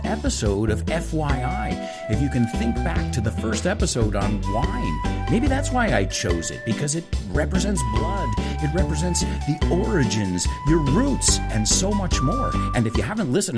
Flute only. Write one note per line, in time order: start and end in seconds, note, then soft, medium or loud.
0.00 0.27 A5 medium
1.32 1.74 F#5 loud
1.73 2.16 E5 medium
2.14 3.39 G5 loud
4.23 4.29 A5 loud
4.44 5.07 B5 loud
5.05 5.42 G5 loud
5.41 5.48 F#5 medium
5.47 6.11 E5 loud
6.10 6.71 D5 medium
7.55 7.61 A5 medium
7.77 8.40 B5 medium
8.38 8.81 G5 medium
8.79 9.43 A5 loud
9.41 9.61 F#5 medium
9.62 10.41 A5 medium
10.46 11.10 B5 loud
11.08 11.31 A5 loud
11.29 11.64 G5 loud
11.92 11.98 B5 loud
12.13 12.91 D6 loud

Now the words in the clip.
episode of FYI. If you can think back to the first episode on wine, maybe that's why I chose it because it represents blood. It represents the origins, your roots, and so much more. And if you haven't listened